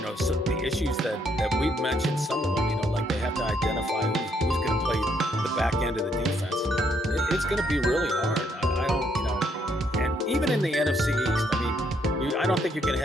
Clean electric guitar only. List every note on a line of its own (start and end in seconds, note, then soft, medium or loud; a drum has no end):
0.07 muted clean electric guitar stroke medium
0.34 muted clean electric guitar stroke soft
0.47 0.66 G3 medium
0.47 0.60 C#4 medium
0.47 0.59 F#4 loud
0.47 0.59 B4 loud
0.60 muted clean electric guitar stroke soft
0.74 muted clean electric guitar stroke soft
0.86 0.98 G3 medium
0.86 0.98 C#4 medium
0.86 0.99 F#4 medium
0.86 0.99 B4 medium
0.99 muted clean electric guitar stroke soft
1.12 1.24 G3 medium
1.12 1.24 C#4 medium
1.12 1.25 F#4 medium
1.12 1.26 B4 medium
1.25 1.41 G3 medium
1.25 1.38 C#4 medium
1.25 1.38 F#4 medium
1.25 1.38 C#5 medium
1.38 muted clean electric guitar stroke soft
1.51 1.76 A3 medium
1.51 1.76 C4 medium
1.51 1.76 F#4 medium
1.51 1.76 A4 medium
1.78 muted clean electric guitar stroke soft
1.91 2.03 A3 medium
1.91 2.03 C4 medium
1.91 2.04 F#4 medium
1.91 2.04 A4 medium
2.04 muted clean electric guitar stroke soft
2.17 muted clean electric guitar stroke soft
2.44 muted clean electric guitar stroke soft
2.56 2.76 A3 medium
2.56 2.69 C4 medium
2.56 2.69 F#4 medium
2.56 2.68 A4 medium
2.69 muted clean electric guitar stroke medium
2.83 muted clean electric guitar stroke soft
2.96 3.08 A3 medium
2.96 3.08 C4 medium
2.96 3.08 F#4 medium
2.96 3.09 A4 medium
3.09 muted clean electric guitar stroke soft
3.22 3.34 A3 medium
3.22 3.34 C4 medium
3.22 3.34 F#4 medium
3.22 3.35 A4 medium
3.35 3.51 A3 medium
3.35 3.48 C4 medium
3.35 3.47 F#4 medium
3.35 3.48 C5 medium
3.48 muted clean electric guitar stroke soft
3.61 3.86 G3 medium
3.61 3.86 C4 medium
3.61 3.86 E4 medium
3.61 3.86 A4 medium
3.88 muted clean electric guitar stroke soft
4.01 4.13 G3 medium
4.01 4.13 C4 medium
4.01 4.13 E4 medium
4.01 4.14 A4 medium
4.28 muted clean electric guitar stroke medium
4.54 muted clean electric guitar stroke soft
4.67 4.87 G3 medium
4.67 4.80 C4 medium
4.67 4.80 E4 medium
4.67 4.79 A4 medium
4.81 muted clean electric guitar stroke soft
4.94 muted clean electric guitar stroke soft
5.06 5.19 G3 medium
5.06 5.19 C4 medium
5.06 5.19 E4 medium
5.06 5.19 A4 medium
5.20 muted clean electric guitar stroke soft
5.33 5.45 G3 medium
5.33 5.45 C4 medium
5.33 5.45 E4 medium
5.33 5.46 A4 medium
5.46 5.62 G3 medium
5.46 5.59 C4 medium
5.46 5.58 E4 medium
5.46 5.59 C5 medium
5.59 muted clean electric guitar stroke soft
5.72 5.97 F3 medium
5.72 5.97 A#3 medium
5.72 5.97 D4 loud
5.72 5.97 A4 medium
5.99 muted clean electric guitar stroke soft
6.12 6.24 F3 medium
6.12 6.24 A#3 medium
6.12 6.24 D4 medium
6.12 6.25 A4 medium
6.38 muted clean electric guitar stroke soft
6.65 muted clean electric guitar stroke soft
6.78 6.98 F3 medium
6.78 6.90 A#3 medium
6.78 6.90 D4 medium
6.78 6.90 A4 loud
6.91 muted clean electric guitar stroke medium
7.04 muted clean electric guitar stroke soft
7.17 7.30 F3 soft
7.17 7.30 A#3 medium
7.17 7.30 D4 medium
7.17 7.30 A4 medium
7.31 muted clean electric guitar stroke soft
7.44 7.56 F3 medium
7.44 7.57 A#3 medium
7.44 7.57 D4 medium
7.44 7.58 A4 medium
7.57 7.73 F3 medium
7.57 7.70 A#3 medium
7.57 7.70 D4 medium
7.57 7.70 A#4 medium
7.71 muted clean electric guitar stroke soft
7.83 8.08 G3 medium
7.83 8.08 C#4 loud
7.83 8.08 F#4 loud
7.83 8.08 B4 loud
8.10 muted clean electric guitar stroke soft
8.23 8.35 G3 medium
8.23 8.36 C#4 medium
8.23 8.36 F#4 medium
8.23 8.36 B4 medium
8.37 muted clean electric guitar stroke soft
8.50 muted clean electric guitar stroke medium
8.76 muted clean electric guitar stroke medium
8.89 9.08 G3 medium
8.89 9.02 C#4 medium
8.89 9.01 F#4 medium
8.89 9.01 B4 medium
9.02 muted clean electric guitar stroke medium
9.15 muted clean electric guitar stroke soft
9.28 9.40 G3 medium
9.28 9.40 C#4 medium
9.28 9.40 F#4 medium
9.28 9.41 B4 medium
9.41 muted clean electric guitar stroke soft
9.54 9.66 G3 medium
9.54 9.66 C#4 medium
9.54 9.67 F#4 medium
9.54 9.68 B4 medium
9.67 9.83 G3 medium
9.67 9.81 C#4 medium
9.67 9.80 F#4 medium
9.67 9.81 C#5 medium
9.81 muted clean electric guitar stroke medium
9.94 10.18 A3 medium
9.94 10.19 C4 loud
9.94 10.19 F#4 loud
9.94 10.19 A4 loud
10.21 muted clean electric guitar stroke soft
10.33 10.45 A3 soft
10.33 10.46 C4 medium
10.33 10.46 F#4 medium
10.33 10.46 A4 medium
10.47 muted clean electric guitar stroke soft
10.60 muted clean electric guitar stroke soft
10.86 muted clean electric guitar stroke medium
11.13 muted clean electric guitar stroke medium
11.25 11.45 A3 medium
11.25 11.38 C4 loud
11.25 11.38 F#4 loud
11.25 11.37 A4 medium
11.39 muted clean electric guitar stroke soft
11.51 muted clean electric guitar stroke soft
11.64 11.77 A3 medium
11.64 11.77 C4 medium
11.64 11.77 F#4 medium
11.64 11.78 A4 medium
11.78 11.93 A3 medium
11.78 11.91 C4 medium
11.78 11.90 F#4 medium
11.78 11.91 C5 medium
11.91 muted clean electric guitar stroke soft
12.04 12.29 G3 medium
12.04 12.29 C4 loud
12.04 12.29 E4 loud
12.04 12.29 A4 loud
12.31 muted clean electric guitar stroke soft
12.44 12.56 G3 medium
12.44 12.56 C4 soft
12.44 12.57 E4 medium
12.44 12.57 A4 medium
12.70 muted clean electric guitar stroke medium
12.96 muted clean electric guitar stroke medium